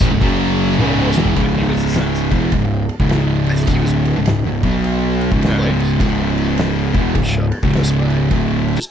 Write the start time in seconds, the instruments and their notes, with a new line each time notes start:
0.01 picked electric bass A1, distorted electric guitar A2 E3, kick, open hi-hat
0.11 picked electric bass C#1, distorted electric guitar C#2 G#2
0.21 picked electric bass F#1, distorted electric guitar F#2 C#3 F#3, kick, open hi-hat
0.58 open hi-hat
0.71 snare
0.79 picked electric bass C#1, distorted electric guitar C#2 G#2 C#3, high tom
1.17 picked electric bass E1, distorted electric guitar E2 B2 E3, snare
1.25 floor tom
1.35 picked electric bass C#1, distorted electric guitar C#2 G#2 C#3, kick, ride
1.73 ride
1.94 snare, ride
2.31 picked electric bass E1, distorted electric guitar E2 B2 E3, kick, ride
2.52 picked electric bass C#1, distorted electric guitar C#2 G#2, kick, ride
2.89 ride
3.00 picked electric bass C#1, distorted electric guitar C#2 G#2 C#3, kick
3.09 snare, ride
3.46 ride
3.67 picked electric bass D1, distorted electric guitar D2 A2 D3, kick, ride
4.05 ride
4.15 picked electric bass C#1, distorted electric guitar C#2 G#2
4.25 snare, ride
4.44 picked electric bass C#1, distorted electric guitar C#2 G#2
4.63 picked electric bass B1, distorted electric guitar B2 F#3 B3, kick, ride
4.84 ride
5.21 ride
5.32 picked electric bass C#1, distorted electric guitar C#2 G#2 C#3, kick
5.42 snare, ride
5.80 ride
5.99 picked electric bass C#1, distorted electric guitar C#2 G#2 C#3, kick, ride
6.38 ride
6.57 snare, ride
6.94 picked electric bass E1, distorted electric guitar E2 B2 E3, kick, ride
7.15 picked electric bass C#1, distorted electric guitar C#2 G#2, kick, ride
7.52 ride
7.63 picked electric bass C#1, distorted electric guitar C#2 G#2 C#3, kick
7.73 snare, ride
8.10 ride
8.31 picked electric bass D1, distorted electric guitar D2 A2 D3, kick, ride
8.68 ride